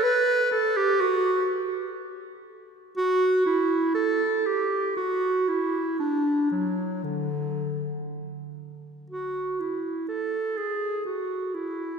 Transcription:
\new Staff \with { instrumentName = "Clarinet" } { \time 3/4 \key d \major \tempo 4 = 61 b'8 a'16 g'16 fis'8 r4. | fis'8 e'8 a'8 g'8 fis'8 e'8 | d'8 fis8 d4 r4 | \key fis \minor fis'8 e'8 a'8 gis'8 fis'8 e'8 | }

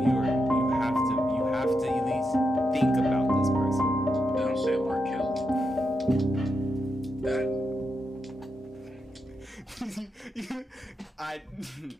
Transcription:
<<
  \new Staff \with { instrumentName = "Felt piano" } { \time 3/4 \key c \minor \tempo 4 = 55 << { r8 c'''8 r2 | r2. | r4 <g' c'' ees''>2 | } \\ { g''16 ees''8 bes''16 c'''16 ees''16 c''16 bes'16 g''16 ees''16 g''16 ees''16 | g''16 ees''16 c'''16 bes''16 c'''16 ees''16 c''16 bes'16 g''16 ees''16 g''16 ees''16 | r2. | } >> }
  \new Staff \with { instrumentName = "Felt piano" } { \clef bass \time 3/4 \key c \minor c,8 c'4 r4 c'8 | c,8 g,4 r4 c'8 | <c, g,>2. | }
>>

